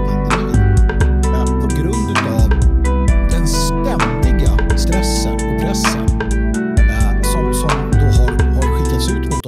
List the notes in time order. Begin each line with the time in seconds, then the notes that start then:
Already playing: G1 D3 G3 A3 B3 D4 F#4 B4
0.08 G3
0.31 F#4 A4, clap, closed hi-hat
0.54 G2 G4 F#5, kick, closed hi-hat
0.77 G1, kick, closed hi-hat
0.89 cross-stick
1.00 C2 F#4, cross-stick, closed hi-hat
1.23 C3 E4 A4 B5, closed hi-hat
1.46 C3, closed hi-hat
1.69 G4, closed hi-hat
1.93 B5, open hi-hat
2.04 G2
2.16 C3, clap, closed hi-hat
2.39 C2, kick, closed hi-hat
2.51 cross-stick
2.62 C2, kick, closed hi-hat
2.84 C3 B4, closed hi-hat
3.08 E1 D3 E3 D5, kick, closed hi-hat
3.31 E1, closed hi-hat
3.54 B4, closed hi-hat
3.77 E3
4.00 D4 A4, clap, closed hi-hat
4.23 E1 G4 G5, kick, closed hi-hat
4.46 E1, kick, closed hi-hat
4.59 cross-stick
4.69 A1 D4, cross-stick, closed hi-hat
4.92 C3 A3 A4 G5, closed hi-hat
5.16 A3, closed hi-hat
5.38 A4, closed hi-hat
5.62 G5
5.85 A3, clap, closed hi-hat
6.08 A1, kick, closed hi-hat
6.20 cross-stick
6.31 G4, closed hi-hat
6.54 A3 F#4, closed hi-hat
6.77 G1 D3 G3 B3 F#4 D5, kick, closed hi-hat
7.00 G1, closed hi-hat
7.23 B4, closed hi-hat
7.46 G3
7.69 F#4 A4, clap, closed hi-hat
7.92 G2 G4 F#5, kick, closed hi-hat
8.15 G1, kick, closed hi-hat
8.28 cross-stick
8.39 C2 F#4, cross-stick, closed hi-hat
8.62 C3 E4 A4 B5, closed hi-hat
8.84 C3, closed hi-hat
9.08 G4, closed hi-hat
9.31 B5, open hi-hat